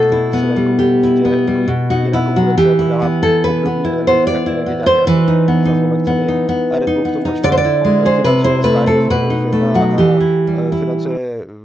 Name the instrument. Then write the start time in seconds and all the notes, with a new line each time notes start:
nylon-string guitar
Already playing: B2 A4
0.12 E4
0.33 B3
0.56 G3
0.79 G4
1.03 E4
1.25 B3
1.47 G3
1.68 B2
1.90 D#4 F#4
2.13 B3 E4
2.36 F#3 F#4
2.58 E3 G4
2.79 E4
3.02 B3
3.23 E4 A4
3.44 B4
3.66 B3
3.85 E4
4.07 B3 C5
4.27 D5
4.46 E4
4.66 B3
4.86 E4 C5
5.07 E3 B4
5.28 D#4
5.48 B3
5.65 D#4
6.07 B3
6.28 D#4
6.49 B3
6.87 D#4
7.05 B3
7.25 D#4
7.43 D3 D5
7.52 C5
7.57 D5
7.65 E4
7.85 G#3
8.05 G#4 C5
8.24 C3 B4
8.44 E4 C5
8.64 A3 B4
8.86 C4 A4
9.10 B2 B4
9.30 D#4
9.53 A3
9.74 F#3 F#4
9.98 E3 G4
10.20 E4
10.47 G3
10.72 E4